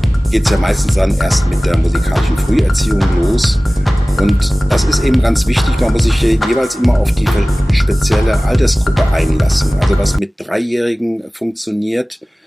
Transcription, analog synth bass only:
0.14 0.21 G1 medium
0.25 0.32 A1 medium
0.36 0.43 G1 medium
0.57 0.64 G1 medium
0.67 0.75 G1 loud
0.78 0.85 G1 medium
0.99 1.07 G1 medium
1.10 1.17 G1 loud
1.21 1.28 G1 medium
1.42 1.49 G1 medium
1.53 1.60 G1 loud
1.63 1.70 G1 medium
1.85 1.92 G1 medium
1.95 2.02 A1 loud
2.06 2.13 G1 medium
2.27 2.34 G1 medium
2.38 2.45 G1 loud
2.48 2.56 G1 medium
2.70 2.77 G1 medium
2.80 2.87 G1 loud
2.91 2.98 G1 loud
3.12 3.19 G1 medium
3.23 3.30 G1 loud
3.33 3.41 G1 medium
3.55 3.62 G1 medium
3.65 3.73 A1 loud
3.76 3.83 G1 medium
3.97 4.04 G1 medium
4.08 4.15 G1 loud
4.19 4.26 G1 medium
4.40 4.47 G1 medium
4.50 4.58 G1 loud
4.61 4.68 G1 loud
4.82 4.90 G1 medium
4.93 5.00 G1 loud
5.04 5.11 G1 medium
5.25 5.32 G1 medium
5.36 5.43 A1 medium
5.46 5.53 G1 medium
5.67 5.75 G1 medium
5.78 5.85 G1 loud
5.89 5.96 G1 medium
6.10 6.17 G1 medium
6.21 6.28 G1 loud
6.31 6.38 G1 loud
6.95 7.02 G1 medium
7.06 7.13 A1 medium
7.16 7.24 G1 medium
7.38 7.45 G1 medium
7.48 7.56 G1 loud
7.59 7.66 G1 medium
7.80 7.87 G1 medium
7.91 7.98 G1 loud
8.02 8.09 G1 loud
8.23 8.30 G1 medium
8.33 8.41 G1 loud
8.44 8.51 G1 medium
8.65 8.73 G1 medium
8.76 8.83 A1 loud
8.87 8.94 G1 medium
9.08 9.15 G1 medium
9.19 9.26 G1 loud
9.29 9.36 G1 medium
9.50 9.58 G1 medium
9.61 9.68 G1 loud
9.72 9.79 G1 medium
9.93 10.00 G1 medium
10.04 10.11 G1 loud
10.14 10.19 G1 medium

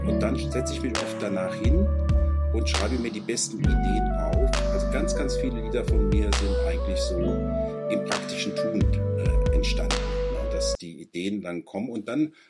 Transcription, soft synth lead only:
0.07 0.51 D5 loud
0.52 0.66 E5 medium
0.97 1.88 C#5 loud
1.86 3.20 D5 medium
3.65 4.12 F#5 loud
4.10 4.56 E5 loud
4.55 5.16 D5 loud
5.15 5.46 B4 medium
5.44 5.89 A4 medium
5.89 6.35 A4 loud
6.34 6.81 B4 loud
6.79 7.05 C#5 loud
7.04 7.25 D5 medium
7.24 7.69 E5 loud
7.68 8.57 D5 loud
8.58 8.68 D5 medium
8.82 9.88 B4 loud
9.92 10.39 B4 loud
10.37 10.75 C#5 loud

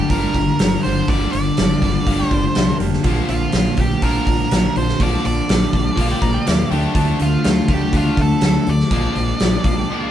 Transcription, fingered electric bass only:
0.10 0.25 G1 medium
0.35 0.50 G1 medium
0.60 0.75 G1 medium
0.86 1.00 G1 medium
1.09 1.24 G1 medium
1.34 1.49 G1 medium
1.59 1.74 G1 medium
1.82 1.97 G1 medium
2.06 2.22 G1 medium
2.32 2.47 G1 medium
2.57 2.71 C2 medium
2.80 2.95 F1 medium
3.05 3.20 A#1 medium
3.29 3.44 A#1 medium
3.53 3.68 A#1 medium
3.78 3.93 A#1 medium
4.02 4.17 A#1 medium
4.27 4.42 A#1 medium
4.52 4.67 A#1 medium
4.76 4.91 A#1 medium
5.00 5.15 A#1 medium
5.26 5.40 A#1 medium
5.50 5.65 A#1 medium
5.74 5.89 A#1 medium
5.98 6.13 A#1 medium
6.22 6.37 A#1 medium
6.48 6.62 D#2 medium
6.71 6.86 D2 medium
6.95 7.10 D2 medium
7.21 7.35 D2 medium
7.45 7.60 D2 medium
7.68 7.84 D2 medium
7.93 8.08 D2 medium
8.17 8.33 D2 medium
8.42 8.57 D2 medium
8.67 8.82 D2 medium
8.91 9.06 A#1 medium
9.16 9.31 A#1 medium
9.41 9.56 A#1 medium
9.64 9.79 A#1 medium

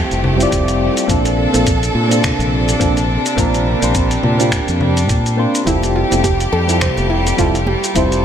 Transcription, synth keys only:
0.00 0.35 G3 medium
0.00 0.36 C4 medium
0.00 0.36 E4 medium
0.00 0.37 F4 medium
0.00 0.37 G4 medium
0.36 1.05 G3 loud
0.36 1.05 C4 medium
0.36 1.06 E4 loud
0.41 1.07 F4 loud
0.41 1.08 D5 loud
1.07 1.49 A#3 medium
1.07 1.49 C4 medium
1.07 1.50 D4 medium
1.07 1.50 F4 medium
1.07 1.51 A4 medium
1.52 1.67 A#3 medium
1.52 1.67 C4 medium
1.52 1.68 D4 medium
1.52 1.68 F4 medium
1.52 1.69 A4 medium
2.07 2.76 A#3 medium
2.07 2.76 C4 medium
2.07 2.77 D4 medium
2.12 2.78 F4 medium
2.12 2.79 A4 medium
2.79 2.97 A#3 loud
2.79 2.97 C4 medium
2.79 2.98 D4 medium
2.79 2.98 F4 medium
2.79 2.99 A4 loud
3.36 3.78 A#3 loud
3.36 3.78 C4 medium
3.36 3.79 D4 medium
3.36 3.79 F4 medium
3.36 3.80 A#4 loud
3.81 4.06 A#3 medium
3.81 4.07 C4 medium
3.81 4.07 D4 medium
3.81 4.07 F4 medium
3.81 4.08 C5 medium
4.38 4.93 A#3 medium
4.38 4.93 C4 medium
4.38 4.94 D4 medium
4.38 4.94 F4 medium
4.38 4.94 G4 medium
5.37 5.63 A#3 medium
5.37 5.63 C4 medium
5.37 5.63 D4 medium
5.37 5.64 F4 medium
5.37 5.64 C5 medium
5.66 6.07 G3 medium
5.66 6.07 C4 medium
5.66 6.08 E4 medium
5.66 6.08 F4 medium
5.66 6.08 A4 medium
6.10 6.25 G3 medium
6.10 6.25 C4 medium
6.10 6.25 E4 medium
6.10 6.26 F4 medium
6.10 6.26 A4 medium
6.66 7.34 G3 medium
6.66 7.34 C4 medium
6.66 7.35 E4 medium
6.70 7.36 F4 medium
6.70 7.37 A4 medium
7.37 7.55 G3 medium
7.37 7.55 C4 medium
7.37 7.56 E4 medium
7.37 7.56 F4 medium
7.37 7.56 A4 loud
7.95 8.24 G3 loud
7.95 8.24 C4 medium
7.95 8.24 E4 medium
7.95 8.24 F4 medium
7.95 8.24 C5 loud

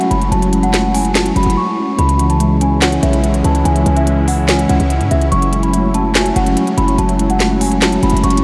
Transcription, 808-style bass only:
0.11 0.31 F#1 loud
0.32 1.32 F#1 loud
1.36 1.46 F#1 loud
1.46 1.56 F#1 loud
1.99 2.99 C#2 loud
3.03 3.43 B1 loud
3.45 3.64 C#2 loud
3.65 3.85 C#2 loud
3.86 4.66 C#2 loud
4.70 4.79 C#2 loud
4.80 5.02 C#2 loud
5.01 5.11 G#2 loud
5.11 5.31 C#2 loud
5.32 6.32 F#1 loud
6.36 6.56 F#1 loud
6.78 6.98 F#1 loud
6.99 7.99 F#1 loud
8.03 8.13 F#1 loud
8.13 8.23 F#1 loud
8.24 8.44 F#1 loud

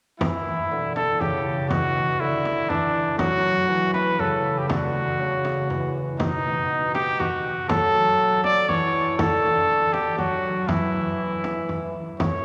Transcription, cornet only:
0.20 0.91 E4 medium
0.96 1.22 A4 medium
1.21 1.69 G4 medium
1.69 2.21 F#4 loud
2.20 2.71 E4 loud
2.69 3.18 D4 medium
3.18 3.92 F#4 loud
3.94 4.21 B4 loud
4.20 4.60 A4 medium
4.58 4.69 G4 medium
4.69 5.92 F#4 medium
6.20 6.91 D#4 medium
6.95 7.21 G4 medium
7.20 7.68 F#4 medium
7.69 8.43 A4 medium
8.44 8.70 D5 loud
8.69 9.18 C#5 loud
9.18 9.95 A4 medium
9.93 10.18 G4 medium
10.18 10.69 F#4 medium
10.68 11.94 E4 medium
12.19 12.45 C#5 medium

